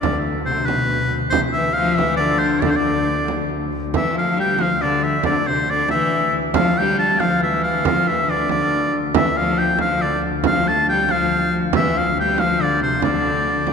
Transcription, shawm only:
Already playing: D5
0.46 C5
0.66 B4
1.30 C5
1.53 E5
1.74 F5
1.96 E5
2.17 D5
2.39 C5
2.62 D5
2.71 C5
2.76 D5
3.96 E5
4.18 F5
4.40 G5
4.62 F5
4.82 D5
5.03 E5
5.25 D5
5.47 C5
5.70 D5
5.91 E5
6.55 F5
6.77 G5
6.99 A5
7.19 F5
7.43 E5
7.64 F5
7.86 F5
8.08 E5
8.30 D5
8.50 D5
9.15 E5
9.37 F5
9.58 G5
9.81 F5
10.01 D5
10.47 F5
10.68 A5
10.89 G5
11.11 F5
11.76 E5
11.98 F5
12.20 G5
12.39 F5
12.62 D5
12.83 C5
13.04 D5

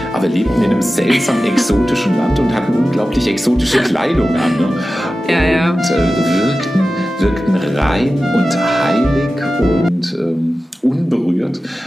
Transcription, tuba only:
0.45 B1
0.87 F2
1.28 B1
1.70 F2
2.30 B1
2.71 F2
3.13 B1
3.54 F2
4.13 A1
4.56 E2
4.97 A1
5.39 E2
5.98 A1
6.39 E2
6.82 A1
7.23 E2
7.82 B1
8.21 F2
8.63 B1
9.05 F2
9.62 A1

